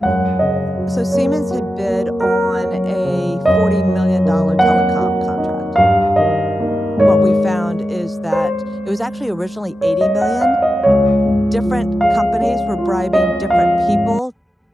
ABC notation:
X:1
M:9/8
L:1/16
Q:3/8=51
K:Db
V:1 name="Grand piano"
g2 e4 d6 B6 | e6 g6 f2 e4 | d6 c6- c d e g f e | d6 f6 e2 f4 |]
V:2 name="Grand piano" clef=bass
G,,2 D,2 G,2 B,2 G2 B,2 G2 G,2 D,2 | G,,2 G,2 E,2 B,2 G2 E2 =G,,2 E,2 [B,E]2 | [A,,E,A,E]16- [A,,E,A,E]2 | D,,2 A,,2 F,2 A,2 D2 F2 D2 F,2 A,,2 |]